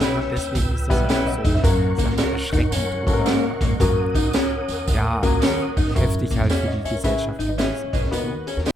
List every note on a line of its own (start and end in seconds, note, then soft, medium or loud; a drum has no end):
0.00 0.25 B1 medium
0.00 0.17 B3 medium
0.00 0.52 C#4 medium
0.00 0.18 E4 medium
0.00 0.18 G4 medium
0.00 1.60 B4 medium
0.00 0.18 B4 medium
0.00 1.62 G5 medium
0.00 1.61 E6 medium
0.00 snare loud
0.00 closed hi-hat medium
0.00 tambourine medium
0.20 snare soft
0.36 0.51 D#2 medium
0.36 closed hi-hat medium
0.36 tambourine medium
0.55 0.90 C#2 loud
0.55 kick medium
0.55 closed hi-hat loud
0.55 tambourine medium
0.89 1.33 B1 medium
0.89 1.51 G3 medium
0.89 1.51 B3 medium
0.89 1.01 B3 medium
0.89 1.51 E4 medium
0.89 1.51 G4 medium
0.89 1.51 B4 loud
0.89 kick medium
0.89 closed hi-hat medium
0.89 tambourine medium
1.09 1.25 B3 medium
1.09 1.29 C#4 medium
1.09 1.26 E4 medium
1.09 1.26 G4 loud
1.09 1.26 B4 loud
1.09 1.27 E5 medium
1.09 1.26 G5 medium
1.09 snare loud
1.09 closed hi-hat loud
1.09 tambourine loud
1.27 1.53 D#5 medium
1.27 1.53 F#5 medium
1.44 1.59 F2 medium
1.44 1.55 D#4 medium
1.44 kick loud
1.44 closed hi-hat medium
1.44 tambourine medium
1.54 1.80 C#5 medium
1.54 1.80 E5 medium
1.54 snare soft
1.63 1.91 F#2 loud
1.63 2.55 F#3 medium
1.63 2.56 A#3 medium
1.63 2.55 C#4 medium
1.63 2.56 F#4 medium
1.63 5.91 A#4 medium
1.63 2.56 A#4 loud
1.63 5.92 F#5 medium
1.63 3.77 C#6 medium
1.63 kick loud
1.63 closed hi-hat loud
1.63 tambourine loud
1.98 2.41 C#2 loud
1.98 2.09 A#3 medium
1.98 kick medium
1.98 closed hi-hat medium
1.98 tambourine medium
2.10 snare soft
2.18 2.34 C#4 medium
2.18 2.34 F#4 medium
2.18 2.34 A#4 loud
2.18 2.34 C#5 medium
2.18 snare loud
2.18 closed hi-hat medium
2.18 tambourine loud
2.53 2.68 E2 medium
2.53 2.63 D#4 medium
2.53 kick loud
2.53 closed hi-hat medium
2.53 tambourine medium
2.71 2.99 F#2 medium
2.71 3.23 C#4 medium
2.71 closed hi-hat loud
2.71 tambourine loud
3.07 3.35 G#2 medium
3.07 3.68 F#3 medium
3.07 3.68 A#3 medium
3.07 3.68 C#4 medium
3.07 3.68 F#4 medium
3.07 3.11 A4 medium
3.07 kick loud
3.07 closed hi-hat medium
3.07 tambourine medium
3.13 3.71 A#4 loud
3.26 3.45 A#3 loud
3.26 3.42 C#4 loud
3.26 3.42 F#4 loud
3.26 3.42 A#4 loud
3.26 3.43 C#5 loud
3.26 snare loud
3.26 closed hi-hat medium
3.26 tambourine medium
3.61 3.68 A#2 medium
3.61 3.72 A#3 medium
3.61 kick loud
3.61 closed hi-hat medium
3.61 tambourine medium
3.70 3.77 F2 medium
3.80 4.08 F#2 loud
3.80 4.72 F#3 medium
3.80 4.72 A#3 medium
3.80 4.72 C#4 medium
3.80 4.72 F#4 medium
3.80 4.72 A#4 loud
3.80 5.94 D#6 medium
3.80 kick loud
3.80 closed hi-hat loud
3.80 tambourine medium
4.15 4.57 C#2 medium
4.15 4.26 D#4 medium
4.15 kick medium
4.15 closed hi-hat medium
4.15 tambourine medium
4.33 4.85 C#4 medium
4.33 4.50 C#4 medium
4.33 4.50 F#4 medium
4.33 4.50 A#4 medium
4.33 4.51 C#5 medium
4.33 snare loud
4.33 closed hi-hat medium
4.33 tambourine loud
4.68 4.83 E2 medium
4.68 closed hi-hat medium
4.68 tambourine medium
4.88 5.15 D#2 loud
4.88 kick medium
4.88 closed hi-hat loud
4.88 tambourine loud
5.23 5.38 C#2 medium
5.23 5.84 F#3 loud
5.23 5.84 A#3 medium
5.23 5.34 A#3 medium
5.23 5.84 C#4 medium
5.23 5.84 F#4 medium
5.23 5.84 A#4 loud
5.23 kick loud
5.23 closed hi-hat medium
5.23 tambourine medium
5.42 5.56 D#2 medium
5.42 5.58 C#4 medium
5.42 5.62 C#4 medium
5.42 5.58 F#4 medium
5.42 5.58 A#4 medium
5.42 5.58 C#5 loud
5.42 snare loud
5.42 closed hi-hat loud
5.42 tambourine loud
5.77 5.84 E2 medium
5.77 5.88 D#4 medium
5.77 kick loud
5.77 open hi-hat medium
5.77 tambourine medium
5.86 5.93 F#2 medium
5.86 snare soft
5.95 6.24 F#2 medium
5.95 6.88 C#4 medium
5.95 6.88 E4 medium
5.95 6.88 F#4 medium
5.95 6.31 A#4 medium
5.95 kick loud
5.95 closed hi-hat loud
5.95 tambourine medium
6.31 6.42 A#3 medium
6.31 kick medium
6.31 closed hi-hat medium
6.31 tambourine medium
6.40 6.49 F#2 medium
6.40 snare soft
6.49 6.77 E2 medium
6.49 6.66 A#3 medium
6.49 6.70 C#4 medium
6.49 6.66 E4 medium
6.49 6.66 F#4 medium
6.49 6.67 C#5 medium
6.49 snare loud
6.49 closed hi-hat medium
6.49 tambourine medium
6.67 6.84 D#5 medium
6.67 snare soft
6.84 7.00 C#2 medium
6.84 6.96 C#4 medium
6.84 6.93 C#5 medium
6.84 6.94 E5 medium
6.84 closed hi-hat medium
6.84 tambourine soft
6.95 7.21 A#4 medium
6.95 7.20 C#5 medium
7.04 7.32 C#3 loud
7.04 7.32 C#4 medium
7.04 7.32 E4 medium
7.04 7.24 E4 medium
7.04 7.32 G#4 medium
7.04 7.32 B4 medium
7.04 kick medium
7.04 closed hi-hat medium
7.04 tambourine loud
7.39 7.68 G#1 medium
7.39 7.50 D#4 medium
7.39 closed hi-hat medium
7.39 tambourine medium
7.49 7.58 B4 soft
7.49 7.58 D#5 medium
7.58 7.74 B3 medium
7.58 8.09 C#4 medium
7.58 7.74 E4 medium
7.58 7.75 G#4 medium
7.58 7.92 C#5 medium
7.58 7.75 C#5 medium
7.58 7.91 E5 medium
7.58 snare loud
7.58 closed hi-hat medium
7.58 tambourine medium
7.93 8.01 B1 medium
7.93 8.00 B3 medium
7.93 8.00 E4 medium
7.93 8.01 G#4 medium
7.93 8.02 B4 medium
7.93 8.01 C#5 medium
7.93 8.02 D#5 medium
7.93 kick medium
7.93 closed hi-hat medium
7.93 tambourine medium
8.02 8.10 D2 medium
8.02 8.10 A#4 medium
8.02 8.28 C#5 medium
8.02 snare soft
8.11 8.40 D#2 loud
8.11 8.32 B3 medium
8.11 8.71 D#4 medium
8.11 8.47 F#4 medium
8.11 8.47 A#4 medium
8.11 8.47 B4 loud
8.11 closed hi-hat loud
8.11 tambourine medium
8.47 8.58 C#4 medium
8.47 8.56 G#4 medium
8.47 closed hi-hat medium
8.47 tambourine medium
8.57 8.64 D#2 medium
8.57 8.66 F#4 soft
8.57 8.65 A#4 medium
8.57 snare soft
8.66 8.71 A#1 medium
8.66 8.71 B3 medium
8.66 8.71 D#4 medium
8.66 8.71 F#4 medium
8.66 8.71 A#4 medium
8.66 8.71 C#5 medium
8.66 snare loud
8.66 closed hi-hat medium
8.66 tambourine medium